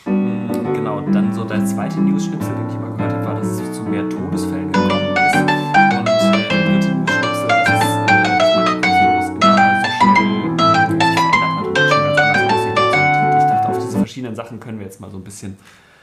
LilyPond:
<<
  \new Staff \with { instrumentName = "Mandolin" } { \time 4/4 \key g \major \tempo 4 = 102 r1 | r1 | b'16 d''8 fis''16 g''16 a''8 g''16 fis''16 e''8 d''16 c''8. r16 | c''16 d''8 f''16 g''16 a''8 g''16 fis''16 e''8 dis''16 fis''8. r16 |
e''16 g''8 a''16 b''16 c'''8 r16 e''16 g''8 a''16 b''16 c'''8 r16 | c''16 d''8 fis''16 g''16 a''8 d''16 fis''4. r8 | }
  \new Staff \with { instrumentName = "Nylon-string guitar" } { \time 4/4 \key g \major << { <b d' fis'>8. <b d' fis'>16 <b d' fis'>8 r16 <g c' e'>8. <g c' e'>8. <g c' e'>8. | <f c' d'>4 <f c' d'>8 <f c' d'>16 <fis a ees'>8. <fis a dis'>8 r16 <fis a dis'>8. | <fis b d'>4 <fis b d'>8 r16 <g c' e'>8. <g c' e'>16 r16 <g c' e'>16 <g c' e'>8. | <f c' d'>4 <f c' d'>16 <f c' d'>8 <fis a ees'>8. <fis a dis'>8. <fis a dis'>8. |
<g b e'>8. r16 <g b e'>16 <g b e'>8 <e c' e'>8. <e c' e'>8. <e c' e'>8 <a c' fis'>16~ | <a c' fis'>8. r16 <a c' fis'>16 <a c' fis'>8 <a c' fis'>8. <a c' fis'>8 r16 <a c' fis'>8 <g b d'>16 | } \\ { g4 d4 a,4 e4 | a,4 a,4 b,4 fis,4 | g,4 d4 a,4 e4 | a,4 a,4 b,4 fis,4 |
b,4 b,4 a,4 e4 | d4 a,4 d4 a,4 | } >> }
>>